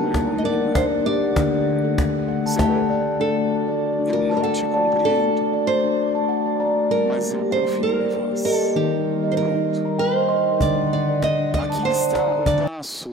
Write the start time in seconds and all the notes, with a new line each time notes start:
Already playing: A#3 G4 A#4 F#5 A5
0.00 D4
0.14 cajon bass, cajon slap
0.31 D#4
0.38 D#5
0.44 A#4 D5
0.62 D5, cajon slap
0.75 D4 C5 D5, cajon bass, cajon slap
0.92 D4
1.05 G4 D5, cajon slap
1.24 cajon slap
1.36 D3 A3 D4 A4, cajon bass, cajon slap
1.53 D5
1.84 A4
1.98 cajon bass, cajon slap
2.28 F#5
2.46 A5, cajon slap
2.59 A3 G4 A5, cajon bass, cajon slap
2.76 A4
2.90 D5
3.19 A3 D4 F#4 A4 D5
3.68 D5
3.99 D4
4.13 A#4
4.30 A5
4.37 A#4
4.43 A4 F#5
4.61 D5
4.74 D5 A5
5.04 D4 A4
5.53 D5
5.67 C5
5.84 D4
6.15 A5
6.29 F#5
6.46 D5
6.60 D5 A#5
6.90 G3 A#3 G4 A#4
7.39 G4
7.52 C5
7.69 G3
7.83 A#4
8.00 D5
8.14 A#4
8.32 G4
8.45 G4 A4 D#5
8.75 D#3 G3 D#4 G4 A#4
9.24 D#5
9.32 C5
9.37 A#4
9.55 D#4
9.85 A#5
9.98 C5 G5
10.16 D#5
10.29 D#5 C6
10.60 D3 D4 D5 F#5, cajon bass
10.93 D5
11.08 D5
11.22 D#5, cajon slap
11.39 D4
11.54 D5, cajon bass, cajon slap
11.70 A5
11.83 C5 F#5
12.01 D5, cajon slap
12.14 D5 A#5, cajon slap
12.33 cajon slap
12.45 D3 D4 D5, cajon bass